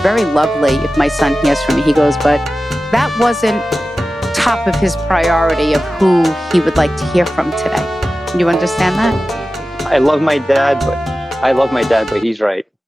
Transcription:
Already playing: upright bass A1, cuban tres D4, trumpet F#4
0.18 high bongo, high conga, maracas
0.38 trumpet D#5
0.43 cuban tres A3, trumpet D5, high bongo, high conga, high timbale
0.68 upright bass F1, cuban tres D4, high bongo, low bongo, high conga, high timbale, maracas
0.94 trumpet D#5, high bongo, maracas
1.19 cuban tres A3, high bongo, high conga, maracas
1.44 cuban tres D#4, trumpet C5, high bongo, high conga, high timbale, maracas
1.70 high bongo, high conga, high timbale, maracas
1.95 upright bass C2, cuban tres C4, trumpet A4, high conga, maracas
2.20 trumpet A4, high bongo, high conga, high timbale, maracas
2.46 cuban tres A4, trumpet C5, high bongo, high conga, high timbale
2.70 upright bass G1, high bongo, low bongo, high conga, high timbale, maracas
2.96 cuban tres D4, trumpet D5, high bongo, high conga, maracas
3.21 high bongo, high conga, high timbale, maracas
3.41 trumpet D5
3.46 cuban tres A#3, trumpet C5, high bongo, high conga, maracas
3.72 high bongo, high conga, high timbale, maracas
3.97 upright bass D2, cuban tres D4, trumpet A#4, high conga, low conga, high timbale, maracas
4.22 trumpet A#4, high bongo, high conga, low conga, maracas
4.48 cuban tres A#3, trumpet A#4, high bongo, high conga, high timbale, maracas
4.73 upright bass A1, cuban tres D4, high bongo, low bongo, high conga, high timbale, maracas
4.98 high bongo, maracas
5.24 cuban tres A3, high bongo, high conga, maracas
5.49 cuban tres D#4, trumpet A4, high bongo, high conga, high timbale
5.74 trumpet F4, high bongo, high conga, high timbale, maracas
5.83 trumpet G4
5.91 trumpet F4
5.99 upright bass D#2, cuban tres C4, high conga, maracas
6.25 trumpet D#4, high bongo, high conga, high timbale, maracas
6.50 cuban tres A4, high bongo, high conga, high timbale
6.75 upright bass D2, trumpet G4, high bongo, low bongo, high conga, high timbale, low timbale, maracas
7.01 cuban tres D4, trumpet F#4, high bongo, high conga, maracas
7.26 high bongo, high conga, high timbale, maracas
7.52 cuban tres A3, high bongo, high conga
7.77 high bongo, high conga, high timbale, maracas
8.02 upright bass D2, cuban tres D4, high conga, low conga, high timbale, maracas
8.28 high bongo, high conga, maracas
8.53 cuban tres A3, trumpet A4, high bongo, high conga, high timbale
8.78 upright bass G1, cuban tres D4, high bongo, low bongo, high conga, maracas
8.95 high conga
9.04 high bongo, low timbale, maracas
9.12 low conga
9.29 cuban tres A#3, trumpet G4, high bongo, high conga, maracas
9.54 trumpet F4, high bongo, high conga, high timbale, maracas
9.79 cuban tres F4, high bongo, high conga, high timbale, maracas
10.04 upright bass G2, trumpet D#4, cuban tres A#4, high conga, maracas
10.30 trumpet D4, high bongo, high conga, high timbale, maracas
10.56 cuban tres F4, high bongo, high conga, high timbale
10.80 upright bass D2, trumpet F4, high bongo, low bongo, high conga, high timbale, low timbale, maracas
11.06 cuban tres C4, high bongo, high conga, maracas
11.31 trumpet A4, high bongo, high conga, high timbale, maracas
11.56 cuban tres F#4, high bongo, high conga
11.82 high bongo, high conga, high timbale, maracas
12.08 upright bass A1, cuban tres A4, high conga, high timbale, maracas

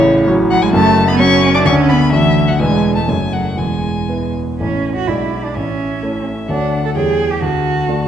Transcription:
Already playing: grand piano A1 A2, cello C#3, violin C#5
0.27 grand piano F#3 C#4 F#4
0.50 cello F#3, violin F#5
0.62 cello G#3, violin G#5
0.73 grand piano F#1 F#2, cello A3, violin A5
1.08 cello B3, violin B5
1.19 grand piano F#3 C#4 F#4, cello C#4, violin C#6
1.54 cello D4, violin D6
1.65 grand piano D2 D3, cello C#4, violin C#6
1.89 cello B3, violin B5
2.12 cello E3, grand piano A3 D4 F#4, violin E5
2.48 cello F#3, violin F#5
2.59 grand piano E1 E2 G#3 D4 B4, cello G#3, violin G#5
2.95 cello A3, violin A5
3.08 grand piano F#1 F#2 A3 C#4 F#4, cello G#3, violin G#5
3.33 cello F#3, violin F#5
3.57 grand piano E1 E2, cello G#3, violin G#5
4.09 grand piano B3 E4 B4
4.59 grand piano A1 A3 E4 C#5, cello C#4, violin C#5
4.95 cello F#4
5.07 grand piano B1 G#3 D4 D5, cello E4, violin D5
5.44 cello D4
5.55 grand piano A1, cello C#4, violin E5
6.03 grand piano A3 E4 C#5
6.49 grand piano D2 A3 F#4 C#5, cello D4, violin F#5
6.85 cello A4
6.95 grand piano E2 G3 G4 C#5, cello G#4, violin G5
7.31 cello G4
7.41 grand piano D2, cello F#4, violin A5
7.89 grand piano A3 F#4 D5

